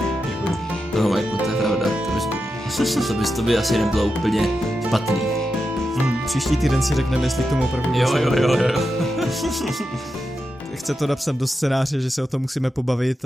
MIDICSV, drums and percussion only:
0, 0, Header, 1, 2, 480
1, 0, Start_track
1, 0, Tempo, 460829
1, 1447, Time_signature, 4, 2, 24, 8
1, 13788, End_track
2, 0, Start_track
2, 0, Title_t, "Drums"
2, 0, Note_on_c, 9, 63, 94
2, 5, Note_on_c, 9, 73, 76
2, 7, Note_on_c, 9, 60, 60
2, 104, Note_off_c, 9, 63, 0
2, 109, Note_off_c, 9, 73, 0
2, 112, Note_off_c, 9, 60, 0
2, 241, Note_on_c, 9, 63, 34
2, 246, Note_on_c, 9, 60, 35
2, 248, Note_on_c, 9, 73, 70
2, 345, Note_off_c, 9, 63, 0
2, 350, Note_off_c, 9, 60, 0
2, 352, Note_off_c, 9, 73, 0
2, 480, Note_on_c, 9, 63, 37
2, 480, Note_on_c, 9, 64, 96
2, 484, Note_on_c, 9, 74, 75
2, 489, Note_on_c, 9, 60, 74
2, 585, Note_off_c, 9, 63, 0
2, 585, Note_off_c, 9, 64, 0
2, 588, Note_off_c, 9, 74, 0
2, 593, Note_off_c, 9, 60, 0
2, 724, Note_on_c, 9, 63, 33
2, 724, Note_on_c, 9, 64, 73
2, 727, Note_on_c, 9, 60, 35
2, 828, Note_off_c, 9, 63, 0
2, 828, Note_off_c, 9, 64, 0
2, 831, Note_off_c, 9, 60, 0
2, 965, Note_on_c, 9, 63, 80
2, 966, Note_on_c, 9, 60, 32
2, 966, Note_on_c, 9, 61, 79
2, 968, Note_on_c, 9, 73, 76
2, 1069, Note_off_c, 9, 63, 0
2, 1071, Note_off_c, 9, 60, 0
2, 1071, Note_off_c, 9, 61, 0
2, 1073, Note_off_c, 9, 73, 0
2, 1205, Note_on_c, 9, 63, 92
2, 1211, Note_on_c, 9, 73, 69
2, 1309, Note_off_c, 9, 63, 0
2, 1315, Note_off_c, 9, 73, 0
2, 1446, Note_on_c, 9, 63, 35
2, 1450, Note_on_c, 9, 74, 70
2, 1453, Note_on_c, 9, 60, 67
2, 1550, Note_off_c, 9, 63, 0
2, 1554, Note_off_c, 9, 74, 0
2, 1557, Note_off_c, 9, 60, 0
2, 1685, Note_on_c, 9, 63, 33
2, 1692, Note_on_c, 9, 60, 36
2, 1789, Note_off_c, 9, 63, 0
2, 1796, Note_off_c, 9, 60, 0
2, 1926, Note_on_c, 9, 63, 99
2, 1927, Note_on_c, 9, 73, 74
2, 1933, Note_on_c, 9, 60, 57
2, 2030, Note_off_c, 9, 63, 0
2, 2031, Note_off_c, 9, 73, 0
2, 2037, Note_off_c, 9, 60, 0
2, 2168, Note_on_c, 9, 63, 91
2, 2169, Note_on_c, 9, 73, 73
2, 2174, Note_on_c, 9, 60, 34
2, 2272, Note_off_c, 9, 63, 0
2, 2274, Note_off_c, 9, 73, 0
2, 2279, Note_off_c, 9, 60, 0
2, 2409, Note_on_c, 9, 63, 39
2, 2411, Note_on_c, 9, 74, 73
2, 2415, Note_on_c, 9, 60, 78
2, 2513, Note_off_c, 9, 63, 0
2, 2515, Note_off_c, 9, 74, 0
2, 2519, Note_off_c, 9, 60, 0
2, 2652, Note_on_c, 9, 63, 36
2, 2656, Note_on_c, 9, 60, 34
2, 2756, Note_off_c, 9, 63, 0
2, 2760, Note_off_c, 9, 60, 0
2, 2889, Note_on_c, 9, 73, 73
2, 2890, Note_on_c, 9, 63, 88
2, 2897, Note_on_c, 9, 60, 35
2, 2897, Note_on_c, 9, 61, 78
2, 2993, Note_off_c, 9, 73, 0
2, 2994, Note_off_c, 9, 63, 0
2, 3001, Note_off_c, 9, 60, 0
2, 3001, Note_off_c, 9, 61, 0
2, 3128, Note_on_c, 9, 63, 39
2, 3133, Note_on_c, 9, 73, 73
2, 3232, Note_off_c, 9, 63, 0
2, 3237, Note_off_c, 9, 73, 0
2, 3372, Note_on_c, 9, 63, 32
2, 3375, Note_on_c, 9, 74, 72
2, 3376, Note_on_c, 9, 60, 73
2, 3476, Note_off_c, 9, 63, 0
2, 3480, Note_off_c, 9, 74, 0
2, 3481, Note_off_c, 9, 60, 0
2, 3605, Note_on_c, 9, 63, 31
2, 3620, Note_on_c, 9, 60, 33
2, 3709, Note_off_c, 9, 63, 0
2, 3724, Note_off_c, 9, 60, 0
2, 3846, Note_on_c, 9, 63, 97
2, 3853, Note_on_c, 9, 73, 78
2, 3854, Note_on_c, 9, 60, 60
2, 3950, Note_off_c, 9, 63, 0
2, 3957, Note_off_c, 9, 73, 0
2, 3958, Note_off_c, 9, 60, 0
2, 4090, Note_on_c, 9, 63, 37
2, 4093, Note_on_c, 9, 60, 34
2, 4097, Note_on_c, 9, 73, 69
2, 4194, Note_off_c, 9, 63, 0
2, 4197, Note_off_c, 9, 60, 0
2, 4201, Note_off_c, 9, 73, 0
2, 4327, Note_on_c, 9, 63, 37
2, 4327, Note_on_c, 9, 64, 87
2, 4332, Note_on_c, 9, 60, 72
2, 4335, Note_on_c, 9, 74, 74
2, 4431, Note_off_c, 9, 63, 0
2, 4431, Note_off_c, 9, 64, 0
2, 4436, Note_off_c, 9, 60, 0
2, 4439, Note_off_c, 9, 74, 0
2, 4567, Note_on_c, 9, 63, 36
2, 4567, Note_on_c, 9, 64, 76
2, 4575, Note_on_c, 9, 60, 35
2, 4671, Note_off_c, 9, 63, 0
2, 4671, Note_off_c, 9, 64, 0
2, 4679, Note_off_c, 9, 60, 0
2, 4805, Note_on_c, 9, 63, 80
2, 4812, Note_on_c, 9, 73, 69
2, 4814, Note_on_c, 9, 60, 34
2, 4814, Note_on_c, 9, 61, 82
2, 4909, Note_off_c, 9, 63, 0
2, 4916, Note_off_c, 9, 73, 0
2, 4919, Note_off_c, 9, 60, 0
2, 4919, Note_off_c, 9, 61, 0
2, 5047, Note_on_c, 9, 63, 96
2, 5056, Note_on_c, 9, 73, 66
2, 5151, Note_off_c, 9, 63, 0
2, 5160, Note_off_c, 9, 73, 0
2, 5290, Note_on_c, 9, 63, 33
2, 5294, Note_on_c, 9, 60, 73
2, 5299, Note_on_c, 9, 74, 72
2, 5394, Note_off_c, 9, 63, 0
2, 5398, Note_off_c, 9, 60, 0
2, 5403, Note_off_c, 9, 74, 0
2, 5530, Note_on_c, 9, 63, 35
2, 5534, Note_on_c, 9, 60, 35
2, 5634, Note_off_c, 9, 63, 0
2, 5638, Note_off_c, 9, 60, 0
2, 5766, Note_on_c, 9, 63, 96
2, 5772, Note_on_c, 9, 60, 53
2, 5777, Note_on_c, 9, 73, 76
2, 5870, Note_off_c, 9, 63, 0
2, 5876, Note_off_c, 9, 60, 0
2, 5881, Note_off_c, 9, 73, 0
2, 6006, Note_on_c, 9, 63, 101
2, 6011, Note_on_c, 9, 60, 31
2, 6014, Note_on_c, 9, 73, 67
2, 6110, Note_off_c, 9, 63, 0
2, 6115, Note_off_c, 9, 60, 0
2, 6118, Note_off_c, 9, 73, 0
2, 6248, Note_on_c, 9, 63, 37
2, 6251, Note_on_c, 9, 60, 77
2, 6252, Note_on_c, 9, 74, 73
2, 6352, Note_off_c, 9, 63, 0
2, 6355, Note_off_c, 9, 60, 0
2, 6356, Note_off_c, 9, 74, 0
2, 6489, Note_on_c, 9, 63, 34
2, 6490, Note_on_c, 9, 60, 34
2, 6593, Note_off_c, 9, 63, 0
2, 6594, Note_off_c, 9, 60, 0
2, 6728, Note_on_c, 9, 60, 32
2, 6728, Note_on_c, 9, 61, 81
2, 6728, Note_on_c, 9, 63, 85
2, 6730, Note_on_c, 9, 73, 71
2, 6832, Note_off_c, 9, 60, 0
2, 6832, Note_off_c, 9, 61, 0
2, 6832, Note_off_c, 9, 63, 0
2, 6834, Note_off_c, 9, 73, 0
2, 6966, Note_on_c, 9, 63, 38
2, 6971, Note_on_c, 9, 73, 77
2, 7070, Note_off_c, 9, 63, 0
2, 7075, Note_off_c, 9, 73, 0
2, 7206, Note_on_c, 9, 63, 34
2, 7210, Note_on_c, 9, 60, 68
2, 7214, Note_on_c, 9, 74, 69
2, 7310, Note_off_c, 9, 63, 0
2, 7314, Note_off_c, 9, 60, 0
2, 7318, Note_off_c, 9, 74, 0
2, 7446, Note_on_c, 9, 63, 33
2, 7452, Note_on_c, 9, 60, 35
2, 7550, Note_off_c, 9, 63, 0
2, 7557, Note_off_c, 9, 60, 0
2, 7684, Note_on_c, 9, 63, 93
2, 7691, Note_on_c, 9, 60, 57
2, 7694, Note_on_c, 9, 73, 79
2, 7788, Note_off_c, 9, 63, 0
2, 7795, Note_off_c, 9, 60, 0
2, 7798, Note_off_c, 9, 73, 0
2, 7925, Note_on_c, 9, 63, 38
2, 7932, Note_on_c, 9, 73, 73
2, 7933, Note_on_c, 9, 60, 34
2, 8029, Note_off_c, 9, 63, 0
2, 8036, Note_off_c, 9, 73, 0
2, 8037, Note_off_c, 9, 60, 0
2, 8168, Note_on_c, 9, 63, 39
2, 8168, Note_on_c, 9, 64, 91
2, 8170, Note_on_c, 9, 60, 76
2, 8177, Note_on_c, 9, 74, 73
2, 8272, Note_off_c, 9, 63, 0
2, 8272, Note_off_c, 9, 64, 0
2, 8274, Note_off_c, 9, 60, 0
2, 8281, Note_off_c, 9, 74, 0
2, 8406, Note_on_c, 9, 63, 36
2, 8411, Note_on_c, 9, 60, 33
2, 8511, Note_off_c, 9, 63, 0
2, 8515, Note_off_c, 9, 60, 0
2, 8641, Note_on_c, 9, 63, 85
2, 8649, Note_on_c, 9, 73, 67
2, 8651, Note_on_c, 9, 60, 32
2, 8651, Note_on_c, 9, 61, 83
2, 8745, Note_off_c, 9, 63, 0
2, 8753, Note_off_c, 9, 73, 0
2, 8755, Note_off_c, 9, 60, 0
2, 8755, Note_off_c, 9, 61, 0
2, 8882, Note_on_c, 9, 63, 91
2, 8889, Note_on_c, 9, 73, 65
2, 8986, Note_off_c, 9, 63, 0
2, 8993, Note_off_c, 9, 73, 0
2, 9121, Note_on_c, 9, 63, 36
2, 9125, Note_on_c, 9, 74, 79
2, 9127, Note_on_c, 9, 60, 70
2, 9225, Note_off_c, 9, 63, 0
2, 9229, Note_off_c, 9, 74, 0
2, 9231, Note_off_c, 9, 60, 0
2, 9361, Note_on_c, 9, 63, 32
2, 9366, Note_on_c, 9, 60, 35
2, 9466, Note_off_c, 9, 63, 0
2, 9470, Note_off_c, 9, 60, 0
2, 9599, Note_on_c, 9, 63, 98
2, 9605, Note_on_c, 9, 60, 63
2, 9609, Note_on_c, 9, 73, 78
2, 9703, Note_off_c, 9, 63, 0
2, 9709, Note_off_c, 9, 60, 0
2, 9713, Note_off_c, 9, 73, 0
2, 9838, Note_on_c, 9, 63, 96
2, 9844, Note_on_c, 9, 60, 36
2, 9851, Note_on_c, 9, 73, 73
2, 9942, Note_off_c, 9, 63, 0
2, 9948, Note_off_c, 9, 60, 0
2, 9955, Note_off_c, 9, 73, 0
2, 10079, Note_on_c, 9, 63, 37
2, 10080, Note_on_c, 9, 60, 83
2, 10083, Note_on_c, 9, 74, 76
2, 10183, Note_off_c, 9, 63, 0
2, 10184, Note_off_c, 9, 60, 0
2, 10187, Note_off_c, 9, 74, 0
2, 10320, Note_on_c, 9, 63, 37
2, 10325, Note_on_c, 9, 60, 35
2, 10425, Note_off_c, 9, 63, 0
2, 10430, Note_off_c, 9, 60, 0
2, 10558, Note_on_c, 9, 63, 86
2, 10561, Note_on_c, 9, 60, 32
2, 10561, Note_on_c, 9, 61, 81
2, 10565, Note_on_c, 9, 73, 76
2, 10663, Note_off_c, 9, 63, 0
2, 10665, Note_off_c, 9, 60, 0
2, 10665, Note_off_c, 9, 61, 0
2, 10669, Note_off_c, 9, 73, 0
2, 10799, Note_on_c, 9, 63, 38
2, 10805, Note_on_c, 9, 73, 71
2, 10904, Note_off_c, 9, 63, 0
2, 10910, Note_off_c, 9, 73, 0
2, 11041, Note_on_c, 9, 63, 36
2, 11044, Note_on_c, 9, 60, 73
2, 11045, Note_on_c, 9, 74, 79
2, 11146, Note_off_c, 9, 63, 0
2, 11148, Note_off_c, 9, 60, 0
2, 11149, Note_off_c, 9, 74, 0
2, 11282, Note_on_c, 9, 63, 33
2, 11286, Note_on_c, 9, 60, 36
2, 11386, Note_off_c, 9, 63, 0
2, 11390, Note_off_c, 9, 60, 0
2, 11522, Note_on_c, 9, 73, 78
2, 11523, Note_on_c, 9, 60, 58
2, 11523, Note_on_c, 9, 63, 97
2, 11626, Note_off_c, 9, 73, 0
2, 11627, Note_off_c, 9, 60, 0
2, 11627, Note_off_c, 9, 63, 0
2, 11762, Note_on_c, 9, 60, 32
2, 11766, Note_on_c, 9, 73, 67
2, 11767, Note_on_c, 9, 63, 35
2, 11866, Note_off_c, 9, 60, 0
2, 11870, Note_off_c, 9, 73, 0
2, 11871, Note_off_c, 9, 63, 0
2, 12002, Note_on_c, 9, 60, 75
2, 12003, Note_on_c, 9, 63, 35
2, 12003, Note_on_c, 9, 64, 89
2, 12005, Note_on_c, 9, 74, 76
2, 12107, Note_off_c, 9, 60, 0
2, 12107, Note_off_c, 9, 63, 0
2, 12107, Note_off_c, 9, 64, 0
2, 12109, Note_off_c, 9, 74, 0
2, 12244, Note_on_c, 9, 60, 33
2, 12244, Note_on_c, 9, 63, 37
2, 12244, Note_on_c, 9, 64, 75
2, 12348, Note_off_c, 9, 60, 0
2, 12348, Note_off_c, 9, 63, 0
2, 12348, Note_off_c, 9, 64, 0
2, 12484, Note_on_c, 9, 63, 86
2, 12485, Note_on_c, 9, 60, 30
2, 12485, Note_on_c, 9, 61, 83
2, 12488, Note_on_c, 9, 73, 74
2, 12588, Note_off_c, 9, 63, 0
2, 12590, Note_off_c, 9, 60, 0
2, 12590, Note_off_c, 9, 61, 0
2, 12592, Note_off_c, 9, 73, 0
2, 12721, Note_on_c, 9, 63, 94
2, 12729, Note_on_c, 9, 73, 73
2, 12825, Note_off_c, 9, 63, 0
2, 12833, Note_off_c, 9, 73, 0
2, 13788, End_track
0, 0, End_of_file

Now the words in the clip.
Děkuju. No, Majku, to je pravda. To, bys, to, bys, to by asi nebylo úplně špatný. Hmm. Příští týden si řekneme, jestli k tomu opravdu Jo, došlo. jo, jo, jo. Chce to napsat do scénáře, že se o tom musíme pobavit.